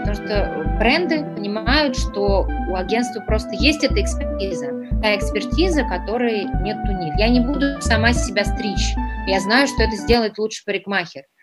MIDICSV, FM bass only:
0, 0, Header, 1, 2, 480
1, 0, Start_track
1, 0, Tempo, 405405
1, 59, Time_signature, 4, 2, 24, 8
1, 12001, End_track
2, 0, Start_track
2, 0, Title_t, "FM bass"
2, 0, Program_c, 0, 39
2, 58, Note_on_c, 0, 31, 101
2, 160, Note_off_c, 0, 31, 0
2, 419, Note_on_c, 0, 31, 93
2, 521, Note_off_c, 0, 31, 0
2, 779, Note_on_c, 0, 31, 98
2, 1019, Note_off_c, 0, 31, 0
2, 1979, Note_on_c, 0, 33, 97
2, 2081, Note_off_c, 0, 33, 0
2, 2340, Note_on_c, 0, 33, 87
2, 2441, Note_off_c, 0, 33, 0
2, 2699, Note_on_c, 0, 33, 98
2, 3390, Note_off_c, 0, 33, 0
2, 3899, Note_on_c, 0, 35, 100
2, 4001, Note_off_c, 0, 35, 0
2, 4260, Note_on_c, 0, 35, 87
2, 4361, Note_off_c, 0, 35, 0
2, 4619, Note_on_c, 0, 35, 95
2, 5310, Note_off_c, 0, 35, 0
2, 5818, Note_on_c, 0, 33, 98
2, 5920, Note_off_c, 0, 33, 0
2, 6179, Note_on_c, 0, 33, 91
2, 6281, Note_off_c, 0, 33, 0
2, 6538, Note_on_c, 0, 33, 99
2, 7229, Note_off_c, 0, 33, 0
2, 7740, Note_on_c, 0, 31, 97
2, 7841, Note_off_c, 0, 31, 0
2, 8100, Note_on_c, 0, 31, 88
2, 8201, Note_off_c, 0, 31, 0
2, 8461, Note_on_c, 0, 31, 98
2, 9150, Note_off_c, 0, 31, 0
2, 9300, Note_on_c, 0, 38, 90
2, 9421, Note_on_c, 0, 43, 93
2, 9439, Note_off_c, 0, 38, 0
2, 9522, Note_off_c, 0, 43, 0
2, 9540, Note_on_c, 0, 38, 78
2, 9641, Note_off_c, 0, 38, 0
2, 9660, Note_on_c, 0, 33, 100
2, 9761, Note_off_c, 0, 33, 0
2, 10019, Note_on_c, 0, 33, 91
2, 10121, Note_off_c, 0, 33, 0
2, 10379, Note_on_c, 0, 33, 98
2, 11069, Note_off_c, 0, 33, 0
2, 11579, Note_on_c, 0, 35, 96
2, 11681, Note_off_c, 0, 35, 0
2, 11940, Note_on_c, 0, 35, 89
2, 12001, Note_off_c, 0, 35, 0
2, 12001, End_track
0, 0, End_of_file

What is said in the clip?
Потому что э, бренды понимают, что у агентства просто есть эта экспертиза, та экспертиза, которой нет у них. Я не буду сама себя стричь. Я знаю, что это сделает лучше парикмахер.